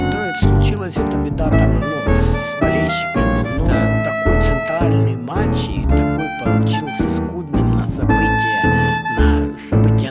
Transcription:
Already playing: upright bass F#1, grand piano F#2 D3 F#3 A3 C4 F#4, bandoneon F#5
0.42 upright bass G1, grand piano G1 G2 D3 G3 A#3 G4
0.96 grand piano D2 D3 G3 A#3 G4, upright bass D2
1.30 grand piano F#1, upright bass F#1
1.38 grand piano G1, upright bass G1
1.45 grand piano G#1, upright bass G#1
1.51 grand piano A1 A2 E3 A3 C#4 A4, upright bass A1, bandoneon E5
1.81 bandoneon D5
2.06 grand piano E1 E2 E3 A3 C#4 A4, upright bass E1, bandoneon C#5
2.34 bandoneon D5
2.61 grand piano E2 E3 G3 A#3 G4, upright bass E2, bandoneon E5
2.89 bandoneon F5
3.15 grand piano A#1 A#2 E3 G3 A#3 G4, upright bass A#1, bandoneon C#5
3.45 bandoneon D5
3.50 grand piano F#1, upright bass F#1
3.57 upright bass G1, grand piano G1
3.63 grand piano G#1, upright bass G#1
3.71 grand piano A1 A2 E3 A3 D4 A4, upright bass A1, bandoneon E5
4.25 grand piano E1 E2 E3 A3 D4 A4, upright bass E1
4.81 upright bass A1, grand piano A1 A2 E3 A3 C#4 A4
5.35 upright bass E1, grand piano E1 E2 E3 A3 C#4 A4
5.69 upright bass B1, grand piano B1
5.76 upright bass C2, grand piano C2
5.83 upright bass C#2, grand piano C#2
5.89 upright bass D2, grand piano D2 D3 F3 A3 D4 A4, bandoneon F5
6.18 bandoneon G5
6.45 upright bass A1, grand piano A1 A2 F3 A3 D4 A4, bandoneon F5
6.73 bandoneon A5
6.87 bandoneon G5
6.99 grand piano E2 E3 G3 A#3 G4, upright bass E2
7.53 grand piano A#1 A#2 E3 G3 A#3 G4, upright bass A#1
7.88 grand piano F#1, upright bass F#1
7.95 grand piano G1, upright bass G1
8.02 grand piano G#1, upright bass G#1
8.08 grand piano A1 A2 E3 A3 C4 A4, upright bass A1, bandoneon A5
8.63 upright bass E1, grand piano E1 E2 E3 A3 C4 A4
9.05 bandoneon A5
9.17 grand piano D2 D3 F3 A3 D4 A4, upright bass D2
9.72 grand piano A1 A2 F3 A3 D4 A4, upright bass A1

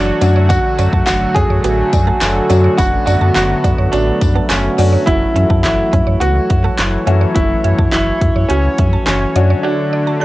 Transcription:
Already playing: sub bass F#1, analog synth pad E3 F#3 A3 F#4 C#5, grand piano D4
0.21 sub bass F#2, analog synth pad D3, grand piano F#3 A3 C#4 D4 F#4, clean electric guitar C#4, synth arpeggio sound D5, closed hi-hat, tambourine
0.36 synth arpeggio sound C#5
0.49 clean electric guitar D4, grand piano F#4, synth arpeggio sound F#4, kick, closed hi-hat, tambourine
0.78 sub bass F#2, clean electric guitar C#4, synth arpeggio sound D5, closed hi-hat, tambourine
0.93 sub bass F#2, synth arpeggio sound A5, muted clean electric guitar stroke, kick
1.06 sub bass F#1, grand piano F#4, synth arpeggio sound F#6, snare, clap, closed hi-hat, tambourine
1.34 sub bass F#2, clean electric guitar C#4, grand piano G#4, kick, closed hi-hat
1.50 sub bass F#2, synth arpeggio sound C#5
1.64 sub bass A1, clean electric guitar B3, synth arpeggio sound F#4, closed hi-hat, tambourine
1.78 muted clean electric guitar stroke
1.93 sub bass F#2, synth arpeggio sound D5, kick, closed hi-hat, tambourine
2.07 clean electric guitar A3, synth arpeggio sound A5
2.21 sub bass F#1, synth arpeggio sound F#6, snare, clap, closed hi-hat, tambourine
2.49 sub bass F#2, grand piano F#3 A3 C#4 D4 F#4, analog synth pad B3, clean electric guitar C#4, synth arpeggio sound D5, closed hi-hat, tambourine
2.64 synth arpeggio sound C#5
2.77 sub bass F#1, grand piano F#3 A3 C#4 D4 F#4, clean electric guitar E4, synth arpeggio sound F#4, kick, closed hi-hat, tambourine
3.06 sub bass F#2, clean electric guitar D4, grand piano F#4, synth arpeggio sound D5, closed hi-hat, tambourine
3.21 sub bass F#2, synth arpeggio sound A5, muted clean electric guitar stroke
3.35 sub bass F#1, grand piano F#4, synth arpeggio sound F#6, snare, clap, closed hi-hat, tambourine
3.64 sub bass F#2, clean electric guitar D4, kick, closed hi-hat, tambourine
3.78 sub bass F#2, synth arpeggio sound C#5
3.92 sub bass A1, clean electric guitar C#4, grand piano D4, synth arpeggio sound F#4, closed hi-hat, tambourine
4.07 muted clean electric guitar stroke
4.21 sub bass F#2, synth arpeggio sound D5, kick, closed hi-hat, tambourine
4.36 clean electric guitar B3, synth arpeggio sound A5
4.49 sub bass F#1, grand piano C#4, synth arpeggio sound F#6, snare, clap, closed hi-hat, tambourine
4.78 sub bass F#2, grand piano F#3 A3 C#4 D4 F#4, clean electric guitar A3, synth arpeggio sound D5, open hi-hat, tambourine
4.93 synth arpeggio sound C#5
5.06 sub bass F#1, analog synth pad E3 C#5, grand piano F#3 A3 C#4 E4 F#4, clean electric guitar E4, synth arpeggio sound F#4, kick, closed hi-hat
5.36 sub bass F#2, clean electric guitar C#4, synth arpeggio sound E5, closed hi-hat
5.50 sub bass F#2, synth arpeggio sound A5, muted clean electric guitar stroke, kick
5.63 sub bass F#1, grand piano E4, synth arpeggio sound F#6, snare, clap, closed hi-hat
5.93 sub bass F#2, clean electric guitar C#4, kick, closed hi-hat
6.07 sub bass F#2, synth arpeggio sound C#5
6.20 sub bass C#2, clean electric guitar B3, grand piano F#4, synth arpeggio sound F#4, closed hi-hat
6.36 muted clean electric guitar stroke
6.50 sub bass F#2, synth arpeggio sound E5, kick, closed hi-hat
6.64 clean electric guitar A3, synth arpeggio sound A5
6.78 sub bass F#1, synth arpeggio sound F#6, snare, clap, closed hi-hat
7.07 sub bass F#2, grand piano F#3 A3 C#4 E4 F#4, clean electric guitar C#4, synth arpeggio sound E5, closed hi-hat
7.21 synth arpeggio sound C#5
7.35 sub bass F#1, grand piano F#3 A3 C#4 E4 F#4, synth arpeggio sound F#4, kick, closed hi-hat
7.64 sub bass F#2, synth arpeggio sound E5, closed hi-hat
7.79 sub bass F#2, synth arpeggio sound A5, kick
7.92 sub bass F#1, grand piano E4, synth arpeggio sound F#6, snare, clap, closed hi-hat
8.21 sub bass F#2, kick, closed hi-hat
8.36 sub bass F#2, synth arpeggio sound C#5
8.49 sub bass C#2, grand piano C#4, synth arpeggio sound F#4, closed hi-hat
8.78 sub bass F#2, synth arpeggio sound E5, kick, closed hi-hat
8.93 synth arpeggio sound A5
9.06 sub bass F#1, grand piano C#4, synth arpeggio sound F#6, snare, clap, closed hi-hat
9.35 sub bass F#2, analog synth pad D3, grand piano F#3 A3 D4 F#4 C#5, synth arpeggio sound D5, closed hi-hat
9.50 synth arpeggio sound C#5
9.63 grand piano D4, synth arpeggio sound F#4
9.93 synth arpeggio sound D5
10.07 synth arpeggio sound A5
10.20 grand piano D4, synth arpeggio sound F#6

